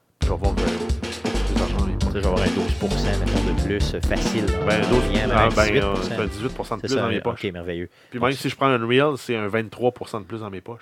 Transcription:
0.22 0.32 G1 loud
0.22 kick loud
0.22 closed hi-hat medium
0.44 0.54 G1 loud
0.44 kick medium
0.44 closed hi-hat medium
0.57 0.65 G1 medium
0.57 0.63 A#3 medium
0.57 0.63 F4 medium
0.57 0.63 G4 medium
0.57 0.63 A4 medium
0.57 snare soft
0.66 snare loud
0.66 closed hi-hat medium
0.80 0.85 A#3 medium
0.80 0.85 F4 medium
0.80 0.85 G4 medium
0.80 0.85 A4 medium
0.80 closed hi-hat soft
0.89 kick medium
0.89 closed hi-hat medium
1.03 snare soft
1.12 closed hi-hat medium
1.24 2.33 A#3 medium
1.24 2.33 F4 medium
1.24 2.33 G4 medium
1.24 2.33 A4 medium
1.24 snare soft
1.34 1.64 G1 medium
1.34 snare medium
1.34 closed hi-hat medium
1.47 closed hi-hat soft
1.56 snare loud
1.56 closed hi-hat medium
1.69 1.98 G1 medium
1.79 kick medium
1.79 closed hi-hat medium
2.01 2.11 G1 loud
2.01 2.07 G3 medium
2.01 kick loud
2.01 closed hi-hat medium
2.23 2.34 G1 loud
2.23 kick medium
2.23 closed hi-hat medium
2.36 2.44 G1 medium
2.36 2.42 A#3 medium
2.36 2.42 F4 medium
2.36 2.42 G4 medium
2.36 2.42 A4 medium
2.36 snare medium
2.46 2.58 C4 medium
2.46 snare loud
2.46 closed hi-hat medium
2.58 2.64 A#3 medium
2.58 2.63 A#3 medium
2.58 2.64 F4 medium
2.58 2.64 G4 medium
2.58 2.64 A4 medium
2.58 snare soft
2.68 kick medium
2.68 open hi-hat medium
2.81 2.89 G3 medium
2.91 3.54 G1 loud
2.91 3.56 A#3 medium
2.91 3.01 A#3 medium
2.91 3.56 F4 medium
2.91 3.56 G4 medium
2.91 3.56 A4 medium
2.91 closed hi-hat medium
3.03 3.11 A#3 medium
3.03 snare soft
3.13 closed hi-hat medium
3.26 snare soft
3.35 3.58 D4 medium
3.35 snare loud
3.35 closed hi-hat medium
3.58 3.68 D3 medium
3.58 3.65 F3 medium
3.58 3.65 C4 medium
3.58 3.65 D4 medium
3.58 3.65 F4 medium
3.58 kick medium
3.58 closed hi-hat medium
3.80 3.90 D1 loud
3.80 3.86 D3 medium
3.80 7.35 D4 medium
3.80 7.35 A4 medium
3.80 7.35 C5 medium
3.80 7.35 E5 medium
3.80 kick loud
3.80 closed hi-hat medium
4.03 4.13 D1 loud
4.03 kick medium
4.03 closed hi-hat medium
4.15 4.23 D1 medium
4.15 4.21 F3 medium
4.15 4.21 C4 medium
4.15 4.21 D4 medium
4.15 4.21 E4 medium
4.15 snare soft
4.25 4.37 G3 medium
4.25 snare loud
4.25 closed hi-hat medium
4.38 4.43 F3 medium
4.38 4.43 C4 medium
4.38 4.43 D4 medium
4.38 4.43 E4 medium
4.38 closed hi-hat soft
4.48 4.56 A4 medium
4.48 kick medium
4.48 closed hi-hat medium
4.60 4.68 D3 medium
4.60 4.67 A4 medium
4.70 4.80 F3 medium
4.70 closed hi-hat medium
4.82 5.92 F3 medium
4.82 4.90 F3 medium
4.82 5.92 C4 medium
4.82 5.92 D4 medium
4.82 5.92 E4 medium
4.82 snare soft
4.92 5.23 D1 medium
4.92 5.09 G4 medium
4.92 snare medium
4.92 closed hi-hat medium
5.05 closed hi-hat soft
5.15 5.37 A3 loud
5.15 snare loud
5.15 closed hi-hat medium
5.27 5.56 D1 medium
5.37 5.47 D3 medium
5.37 kick medium
5.37 closed hi-hat medium
5.49 snare medium
5.59 5.69 D1 loud
5.59 5.65 D3 medium
5.59 5.68 F4 medium
5.59 kick loud
5.59 closed hi-hat medium
5.72 5.79 F4 medium
5.81 5.92 D1 loud
5.81 kick medium
5.81 closed hi-hat medium
5.94 6.02 D1 medium
5.94 6.00 F3 medium
5.94 6.00 C4 medium
5.94 6.00 D4 medium
5.94 6.00 E4 medium
5.94 snare medium
6.04 6.16 G3 medium
6.04 snare loud
6.04 closed hi-hat medium
6.16 6.22 F3 medium
6.16 6.21 F3 medium
6.16 6.22 C4 medium
6.16 6.22 D4 medium
6.16 6.22 E4 loud
6.16 snare soft
6.27 6.35 G4 medium
6.27 kick medium
6.27 open hi-hat medium
6.39 6.47 D3 medium
6.39 6.46 G4 medium
6.49 7.12 D1 loud
6.49 6.70 F3 medium
6.49 6.59 F3 medium
6.49 6.70 C4 medium
6.49 6.70 D4 medium
6.49 6.70 E4 medium
6.49 closed hi-hat medium
6.62 6.69 F3 medium
6.62 snare soft
6.71 7.14 F3 medium
6.71 7.14 C4 medium
6.71 7.14 D4 medium
6.71 7.14 E4 loud
6.71 closed hi-hat medium
6.84 snare soft
6.94 7.15 A3 loud
6.94 snare medium
6.94 closed hi-hat medium
7.06 snare loud
7.06 closed hi-hat medium
7.16 7.26 D3 medium
7.16 7.23 F3 medium
7.16 7.23 C4 medium
7.16 7.23 D4 medium
7.16 7.23 F4 medium
7.16 kick medium
7.16 closed hi-hat medium

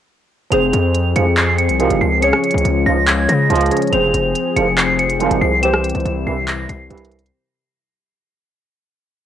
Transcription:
0.51 0.72 F1 loud
0.51 1.76 F3 medium
0.51 2.21 F3 medium
0.51 1.77 C4 medium
0.51 2.21 C4 medium
0.51 2.21 G#4 loud
0.51 1.78 G#4 medium
0.51 1.78 C5 medium
0.51 1.12 F7 loud
0.51 closed hi-hat medium
0.73 1.14 F2 loud
0.73 closed hi-hat medium
0.95 closed hi-hat medium
1.16 1.25 C2 medium
1.16 1.71 F2 loud
1.16 1.25 G#2 medium
1.16 1.25 F3 medium
1.16 1.34 C#7 medium
1.16 closed hi-hat medium
1.37 1.55 C7 medium
1.37 clap loud
1.37 closed hi-hat medium
1.58 1.98 C#7 medium
1.58 closed hi-hat medium
1.69 1.89 C2 loud
1.69 closed hi-hat medium
1.79 2.10 C2 loud
1.79 2.10 G#2 medium
1.79 2.19 F3 medium
1.79 2.10 F3 loud
1.79 2.22 C4 soft
1.79 2.21 G#4 soft
1.79 2.23 A#4 medium
1.79 closed hi-hat medium
1.90 2.00 F1 loud
1.90 closed hi-hat medium
2.01 2.32 C#2 loud
2.01 2.19 C7 medium
2.20 3.91 C#3 medium
2.20 3.67 F3 medium
2.20 3.91 G#3 medium
2.20 3.68 C#4 medium
2.20 3.91 F4 loud
2.20 3.68 G#4 medium
2.20 3.69 C#5 medium
2.20 2.82 C#7 loud
2.20 closed hi-hat medium
2.33 cross-stick loud
2.44 closed hi-hat soft
2.51 2.64 C#2 loud
2.51 closed hi-hat medium
2.58 closed hi-hat medium
2.65 2.85 C#2 loud
2.65 closed hi-hat medium
2.86 3.27 C#2 loud
2.86 2.95 C#2 medium
2.86 2.95 G#2 medium
2.86 2.95 F3 loud
2.86 3.04 A#6 medium
3.07 3.25 G#6 medium
3.07 clap loud
3.07 closed hi-hat medium
3.29 3.49 C#3 loud
3.29 3.89 A#6 medium
3.29 closed hi-hat medium
3.50 3.70 C#2 loud
3.50 3.80 C#2 medium
3.50 3.80 G#2 loud
3.50 3.80 F3 loud
3.50 closed hi-hat medium
3.55 closed hi-hat medium
3.61 closed hi-hat medium
3.66 closed hi-hat soft
3.70 3.89 F3 medium
3.70 3.92 C#4 medium
3.70 3.92 G#4 medium
3.70 3.93 C#5 medium
3.70 closed hi-hat medium
3.77 closed hi-hat medium
3.82 closed hi-hat medium
3.87 5.58 F3 medium
3.87 closed hi-hat soft
3.92 4.13 F1 loud
3.92 5.61 F3 medium
3.92 5.59 C4 medium
3.92 5.61 C4 medium
3.92 5.61 G#4 loud
3.92 5.60 G#4 medium
3.92 5.60 C5 medium
3.92 4.53 F7 loud
3.92 closed hi-hat medium
4.14 4.34 F1 loud
4.14 closed hi-hat medium
4.35 closed hi-hat medium
4.56 5.28 F1 loud
4.56 4.65 C2 medium
4.56 4.65 G#2 medium
4.56 4.65 F3 loud
4.56 4.74 C#7 medium
4.56 closed hi-hat medium
4.78 4.95 C7 medium
4.78 clap loud
4.78 closed hi-hat medium
4.99 5.39 C#7 medium
4.99 closed hi-hat medium
5.10 closed hi-hat medium
5.20 5.50 C2 medium
5.20 5.50 G#2 loud
5.20 5.50 F3 loud
5.20 closed hi-hat medium
5.31 5.41 F1 loud
5.31 closed hi-hat medium
5.41 5.92 C2 loud
5.41 5.59 C7 medium
5.61 7.31 C3 medium
5.61 7.29 E3 medium
5.61 7.31 G3 medium
5.61 7.29 C4 medium
5.61 7.31 E4 loud
5.61 7.30 G4 medium
5.61 7.31 C5 medium
5.61 6.23 E7 loud
5.61 closed hi-hat medium
5.73 cross-stick loud
5.84 closed hi-hat medium
5.89 closed hi-hat medium
5.95 6.05 C2 loud
5.95 closed hi-hat medium
6.00 closed hi-hat soft
6.05 6.26 C2 loud
6.05 closed hi-hat medium
6.27 6.36 C2 medium
6.27 6.67 C2 loud
6.27 6.36 G2 medium
6.27 6.36 E3 medium
6.27 6.44 C7 medium
6.48 6.66 A#6 medium
6.48 clap loud
6.48 closed hi-hat medium
6.69 6.90 C2 loud
6.69 7.29 C7 medium
6.69 closed hi-hat medium
6.90 7.21 C2 loud
6.90 7.31 C2 loud
6.90 7.21 G2 medium
6.90 7.21 E3 loud
6.90 closed hi-hat medium
6.98 closed hi-hat medium
7.05 closed hi-hat medium
7.11 closed hi-hat soft
7.11 open hi-hat medium
7.19 closed hi-hat medium
7.26 closed hi-hat medium

